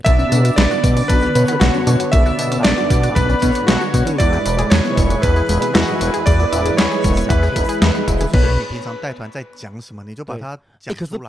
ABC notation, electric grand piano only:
X:1
M:4/4
L:1/16
Q:1/4=116
K:Bdor
V:1 name="Electric grand piano"
e4 d4 B4 F3 z | e4 d4 B4 F3 z | d4 c4 B4 F3 z | d4 c4 B6 z2 |
B2 z12 z2 |]